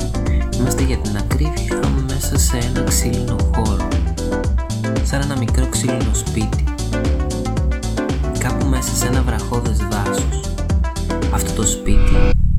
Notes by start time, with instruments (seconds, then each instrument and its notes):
0.00 fingered electric bass A1, open hi-hat, cabasa
0.14 fingered electric bass A1, tine electric piano G3 B3 D4 F4 D5, synth arpeggio sound C4, closed hi-hat, cabasa
0.26 fingered electric bass D2, synth arpeggio sound G3, kick, closed hi-hat, cabasa
0.41 synth arpeggio sound F4, cabasa
0.52 fingered electric bass A1, synth arpeggio sound G3, open hi-hat, cabasa
0.66 tine electric piano G3 B3 D4 F4 B4, synth arpeggio sound F4, closed hi-hat, cabasa
0.78 fingered electric bass D2, synth arpeggio sound G3, kick, snare, closed hi-hat, cabasa
0.93 synth arpeggio sound G4, cabasa
1.04 fingered electric bass A1, synth arpeggio sound G3, open hi-hat, cabasa
1.19 fingered electric bass A1, synth arpeggio sound D4, closed hi-hat, cabasa
1.30 fingered electric bass D2, synth arpeggio sound G3, kick, closed hi-hat, cabasa
1.45 synth arpeggio sound F4, cabasa
1.57 fingered electric bass A1, synth arpeggio sound G3, open hi-hat, cabasa
1.70 tine electric piano G3 B3 D4 F4 B4, synth arpeggio sound F4, closed hi-hat, cabasa
1.83 fingered electric bass D2, synth arpeggio sound G3, kick, snare, closed hi-hat, cabasa
1.97 synth arpeggio sound G4, cabasa
2.09 fingered electric bass E1, synth arpeggio sound G3, open hi-hat, cabasa
2.23 fingered electric bass E1, synth arpeggio sound D4, closed hi-hat, cabasa
2.35 fingered electric bass E2, synth arpeggio sound G3, kick, closed hi-hat, cabasa
2.49 synth arpeggio sound E4, cabasa
2.60 fingered electric bass E1, synth arpeggio sound G3, open hi-hat, cabasa
2.75 tine electric piano G3 B3 D4 E4 B4, synth arpeggio sound E4, closed hi-hat, cabasa
2.87 fingered electric bass E2, synth arpeggio sound G3, kick, snare, closed hi-hat, cabasa
3.02 synth arpeggio sound G4, cabasa
3.13 fingered electric bass E1, synth arpeggio sound G3, open hi-hat, cabasa
3.27 fingered electric bass E1, synth arpeggio sound D4, closed hi-hat, cabasa
3.39 fingered electric bass E2, synth arpeggio sound G3, kick, closed hi-hat, cabasa
3.54 synth arpeggio sound E4, cabasa
3.65 fingered electric bass E1, synth arpeggio sound G3, kick, open hi-hat, cabasa
3.79 tine electric piano G3 B3 D4 E4 D5, synth arpeggio sound E4, closed hi-hat, cabasa
3.91 fingered electric bass E2, synth arpeggio sound G3, kick, snare, closed hi-hat, cabasa
4.06 synth arpeggio sound G4, cabasa
4.17 fingered electric bass E1, tine electric piano G3 B3 D4 E4 B4, synth arpeggio sound G3, open hi-hat, cabasa
4.31 fingered electric bass E1, tine electric piano G3 B3 D4 E4 B4, synth arpeggio sound D4, closed hi-hat, cabasa
4.44 fingered electric bass A1, synth arpeggio sound G3, kick, closed hi-hat, cabasa
4.58 synth arpeggio sound E4, cabasa
4.69 fingered electric bass A2, synth arpeggio sound G3, open hi-hat, cabasa
4.84 tine electric piano A3 C4 E4 G4 C5, synth arpeggio sound E4, closed hi-hat, cabasa
4.96 fingered electric bass A1, synth arpeggio sound G3, kick, snare, closed hi-hat, cabasa
5.10 synth arpeggio sound G4, cabasa
5.21 fingered electric bass A2, synth arpeggio sound G3, open hi-hat, cabasa
5.36 fingered electric bass A2, synth arpeggio sound C4, closed hi-hat, cabasa
5.48 fingered electric bass A1, synth arpeggio sound G3, kick, closed hi-hat, cabasa
5.62 synth arpeggio sound E4, cabasa
5.74 fingered electric bass A2, synth arpeggio sound G3, open hi-hat, cabasa
5.88 tine electric piano A3 C4 E4 G4 C5, synth arpeggio sound E4, muted fingered electric bass stroke, closed hi-hat, cabasa
6.00 fingered electric bass A1, synth arpeggio sound G3, kick, snare, closed hi-hat, cabasa
6.15 synth arpeggio sound G4, cabasa
6.26 fingered electric bass D2, synth arpeggio sound F#3, open hi-hat, cabasa
6.41 fingered electric bass A1, synth arpeggio sound C4, closed hi-hat, cabasa
6.53 fingered electric bass D2, synth arpeggio sound F#3, kick, closed hi-hat, cabasa
6.67 synth arpeggio sound D4, cabasa
6.78 fingered electric bass A1, synth arpeggio sound F#3, open hi-hat, cabasa
6.92 tine electric piano A3 C4 D4 F#4 C5, synth arpeggio sound D4, closed hi-hat, cabasa
7.05 fingered electric bass D2, synth arpeggio sound F#3, kick, snare, closed hi-hat, cabasa
7.20 synth arpeggio sound F#4, cabasa
7.30 fingered electric bass A1, synth arpeggio sound F#3, open hi-hat, cabasa
7.45 fingered electric bass A1, synth arpeggio sound C4, closed hi-hat, cabasa
7.57 fingered electric bass D2, synth arpeggio sound F#3, kick, closed hi-hat, cabasa
7.71 synth arpeggio sound D4, cabasa
7.83 fingered electric bass A1, synth arpeggio sound F#3, open hi-hat, cabasa
7.97 tine electric piano A3 C4 D4 F#4 C5, synth arpeggio sound D4, closed hi-hat, cabasa
8.09 fingered electric bass D2, synth arpeggio sound F#3, kick, snare, closed hi-hat, cabasa
8.23 tine electric piano A3 C4 D4 F#4 E5, synth arpeggio sound F#4, cabasa
8.35 fingered electric bass A1, synth arpeggio sound F#3, open hi-hat, cabasa
8.49 fingered electric bass A1, tine electric piano G3 B3 D4 F4 D5, synth arpeggio sound C4, closed hi-hat, cabasa
8.60 fingered electric bass D2, synth arpeggio sound G3, kick, closed hi-hat, cabasa
8.76 synth arpeggio sound F4, cabasa
8.87 fingered electric bass A1, synth arpeggio sound G3, open hi-hat, cabasa
9.01 tine electric piano G3 B3 D4 F4 B4, synth arpeggio sound F4, closed hi-hat, cabasa
9.13 fingered electric bass D2, synth arpeggio sound G3, kick, snare, closed hi-hat, cabasa
9.28 synth arpeggio sound G4, cabasa
9.39 fingered electric bass A1, synth arpeggio sound G3, open hi-hat, cabasa
9.54 fingered electric bass A1, synth arpeggio sound D4, closed hi-hat, cabasa
9.65 fingered electric bass D2, synth arpeggio sound G3, kick, closed hi-hat, cabasa
9.80 synth arpeggio sound F4, cabasa
9.91 fingered electric bass A1, synth arpeggio sound G3, open hi-hat, cabasa
10.05 tine electric piano G3 B3 D4 F4 B4, synth arpeggio sound F4, closed hi-hat, cabasa
10.17 fingered electric bass D2, synth arpeggio sound G3, kick, snare, closed hi-hat, cabasa
10.32 synth arpeggio sound G4, cabasa
10.43 fingered electric bass E1, synth arpeggio sound G3, open hi-hat, cabasa
10.58 fingered electric bass E1, synth arpeggio sound D4, closed hi-hat, cabasa
10.69 fingered electric bass E2, synth arpeggio sound G3, kick, closed hi-hat, cabasa
10.84 synth arpeggio sound E4, cabasa
10.96 fingered electric bass E1, synth arpeggio sound G3, open hi-hat, cabasa
11.09 tine electric piano G3 B3 D4 E4 B4, synth arpeggio sound E4, closed hi-hat, cabasa
11.22 fingered electric bass E2, synth arpeggio sound G3, kick, snare, closed hi-hat, cabasa
11.37 synth arpeggio sound G4, cabasa
11.48 fingered electric bass E1, synth arpeggio sound G3, snare, open hi-hat, cabasa
11.62 fingered electric bass E1, synth arpeggio sound D4, closed hi-hat, cabasa
11.74 reverse cymbal
12.14 tine electric piano G3 B3 D4 E4 B4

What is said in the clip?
Είμαστε για την ακρίβεια μέσα σε ένα ξύλινο χώρο. Σαν ένα μικρό ξύλινο σπίτι. Κάπου μέσα σε ένα βραχώδες δάσος. Αυτό το σπίτι